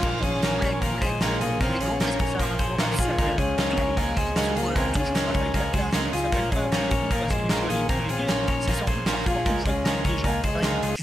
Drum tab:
CC |x-------|--------|--------|--------|
HH |-xxxxxxx|xxxxxxxx|xxxxxxxx|xxxxxxxx|
SD |--o---o-|--o---o-|--o---o-|--o---o-|
BD |oo-ooo--|o--ooo-o|oo-ooo--|oo-ooo--|

CC |--------|--------|--------|
HH |xxxxxxxx|xxxxxxxx|xxxxxxxx|
SD |--o---o-|--o---o-|--o---o-|
BD |oo-ooo--|o--ooo-o|oo-ooo--|